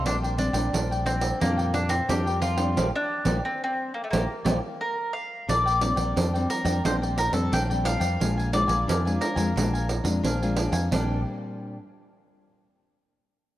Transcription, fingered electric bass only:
X:1
M:4/4
L:1/16
Q:1/4=88
K:Bb
V:1 name="Fingered electric bass" clef=bass
B,,,3 B,,, B,,,4 F,,4 F,,4 | B,,, z2 B,,, z4 B,,, z B,,, z4 z | B,,,3 B,,, F,,2 z F,, B,,,3 F,, B,,,3 F,, | B,,,3 B,,, F,,2 z F,, B,,,3 F,, B,,,3 F,, |
B,,,2 z12 z2 |]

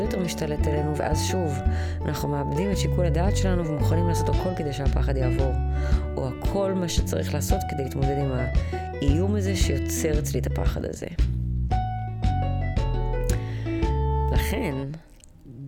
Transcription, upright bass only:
X:1
M:4/4
L:1/8
Q:"Swing" 1/4=114
K:Dlyd
V:1 name="Upright bass" clef=bass
D,,2 E,,2 F,,2 E,,2 | D,,2 C,,2 F,,, z =G,,,2 | A,,,2 B,,,2 C,,2 D,,2 | A,,2 F,,2 E,,2 C,,2 |
E,,2 F,,2 E,,2 C,,2 | D,, z B,,,2 A,,,2 F,,,2 | E,,,2 A,,,2 C,,2 D,,2 |]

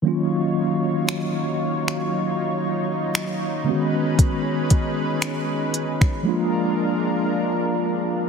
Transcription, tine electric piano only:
X:1
M:4/4
L:1/8
Q:"Swing 16ths" 1/4=58
K:Ebm
V:1 name="Tine electric piano"
[E,G,B,DF]6- [E,G,B,DF] [=D,^D,^G,=B,^C^F]- | [=D,^D,^G,=B,^C^F]4 [=F,A,_B,=D=F]4 |]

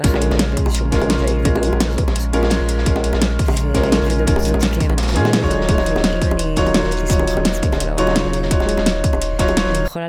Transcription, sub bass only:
X:1
M:4/4
L:1/16
Q:1/4=170
K:Bbphr
V:1 name="Sub bass" clef=bass
B,,,3 B,,,3 z B,,,3 B,,,3 B,,,3 | B,,,3 B,,,3 z B,,,3 B,,,3 B,,,3 | B,,,3 B,,,3 z B,,,3 B,,,3 B,,,3 | B,,,3 B,,,3 z B,,,3 B,,3 E,,,3 |
E,,,3 E,,,3 z E,,,3 E,,,3 E,,,3 | E,,,3 E,,,3 z E,,,3 E,,,3 E,,,3 | E,,,3 E,,,3 z E,,,3 E,,,3 E,,,3 |]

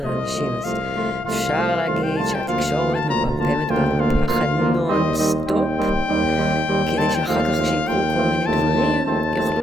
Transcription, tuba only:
X:1
M:4/4
L:1/8
Q:1/4=100
K:Fmix
V:1 name="Tuba" clef=bass
C,,2 C,,2 C,,2 C,,2 | D,,2 D,,2 D,,2 D,,2 | E,,2 E,,2 E,,2 E,,2 | E,,2 E,,2 E,,2 E,,2 |]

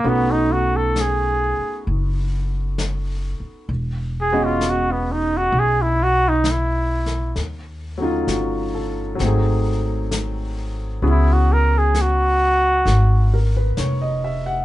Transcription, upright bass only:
X:1
M:4/4
L:1/8
Q:"Swing" 1/4=66
K:B
V:1 name="Upright bass" clef=bass
B,,,3 z F,,,3 z | E,,,4 B,,,4 | D,,2 =G,,,2 ^G,,,4 | C,,4 G,,,2 ^E,,,2 |]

